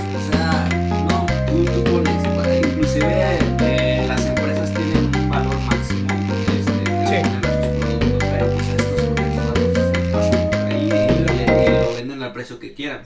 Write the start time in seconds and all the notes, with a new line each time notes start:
Already playing: G2 G3 G4 G5
0.13 A#3 A#4 C5, high bongo, high conga
0.32 F2, high bongo, low bongo, high conga, high timbale, low timbale, short guiro
0.52 C4 C5 D#5, high bongo, high conga, high timbale, short guiro
0.70 F4 F5, high bongo, high conga, high timbale, long guiro, claves
0.91 G#3 G#4 G#5, high conga
1.09 F4 F5, high bongo, high conga, high timbale, low timbale, short guiro
1.28 C2 C4 D#4 C5 D#5, high conga, high timbale, short guiro, claves
1.48 C4 C5, high bongo, high conga, long guiro
1.67 A#3 C4 A#4 C5 D#5, high conga, high timbale
1.86 F2, high bongo, low bongo, high conga, low timbale, short guiro
2.04 G#3 D4 G#4 D5 G#5, high timbale, short guiro, claves
2.24 G#3 G#4 G#5, high bongo, high conga, long guiro
2.44 C4 C5, high conga, high timbale
2.63 C4 C5 D#5, high bongo, high conga, high timbale, low timbale, short guiro, claves
2.82 C2, high bongo, high timbale, short guiro
3.01 G#3 D#4 G#4 D#5 G#5, high bongo, high conga, high timbale, long guiro, claves
3.21 C4 G4 C5 D#5 G5, high bongo, high conga
3.40 C2 F4 F5, high bongo, low bongo, high conga, high timbale, low timbale, short guiro
3.59 A#3 D#4 A#4 C5 D#5, high bongo, high conga, high timbale, short guiro
3.78 high bongo, high timbale, long guiro, claves
3.98 G3 G4 G5, high conga
4.17 high bongo, high conga, high timbale, low timbale, short guiro
4.37 G2 A#3 A#4 C5, high conga, high timbale, short guiro, claves
4.56 high bongo, high conga, long guiro
4.75 A#3 A#4 C5, high conga, high timbale
4.94 C2, high bongo, low bongo, high conga, low timbale, short guiro
5.13 G3 G4 G5, high conga, high timbale, short guiro, claves
5.32 G3 G4 G5, high bongo, high conga, long guiro
5.51 high conga, high timbale
5.71 A#3 A#4 C5, high bongo, high conga, high timbale, low timbale, short guiro, claves
5.90 G2, high bongo, high timbale, short guiro
6.09 G3 G4 G5, high bongo, high conga, high timbale, long guiro, claves
6.28 A#3 A#4 C5, high bongo, high conga
6.47 G2, low bongo, high conga, high timbale, low timbale, short guiro
6.67 B3 B4 D5, low bongo, high conga, high timbale, short guiro
6.85 F4 F5, high bongo, high timbale, long guiro, claves
7.05 G3 G4 G5, high conga
7.24 high bongo, high conga, high timbale, low timbale, short guiro
7.42 D2 B3 D#4 B4 D5 D#5, high conga, high timbale, short guiro, claves
7.62 B3 B4, high bongo, high conga, long guiro
7.81 A#3 B3 A#4 B4 D5, high conga, high timbale
8.01 G1 B3 B4, high bongo, low bongo, high conga, low timbale, short guiro
8.20 G3 D4 G4 D5 G5, high conga, high timbale, short guiro, claves
8.39 G3 B3 G4 B4 G5, high bongo, high conga, long guiro
8.59 high conga, high timbale
8.78 B3 B4 D5, high bongo, high conga, high timbale, low timbale, short guiro, claves
8.97 D2 A#3 A#4, high bongo, high timbale, short guiro
9.17 G3 G4 G5, high bongo, high conga, high timbale, long guiro, claves
9.36 B3 B4 D5, high bongo, high conga
9.55 F2 B3 B4, high bongo, low bongo, high conga, high timbale, low timbale, short guiro
9.74 C4 C5 D#5, high bongo, high conga, high timbale, short guiro
9.94 high bongo, high conga, high timbale, long guiro, claves
10.13 G#3 D#4 G#4 D#5 G#5, high conga
10.32 high bongo, high conga, high timbale, low timbale, short guiro
10.51 G#2 C4 C5 D#5, high conga, high timbale, short guiro, claves
10.70 D4 D5, high bongo, high conga, long guiro
10.90 C4 D#4 C5 D#5, high conga, high timbale
11.09 C2, high bongo, low bongo, high conga, low timbale, short guiro
11.28 G3 F4 G4 F5 G5, high conga, high timbale, short guiro, claves
11.47 C2 D#4 G4 A#4 C5 D#5, low bongo, high conga, high timbale, long guiro, claves
11.66 C2 D#4 G4 A#4 C5 D#5, low bongo, high conga, high timbale, long guiro, claves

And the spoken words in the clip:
O sea, no, tú, tú pones, inclusive eh, las empresas tienen un valor máximo este, que Sí. le ponen a sus productos, pero pues a estos, estos vatos se las pasan por ahí y, Y lo- le- y lo venden al precio que quieran.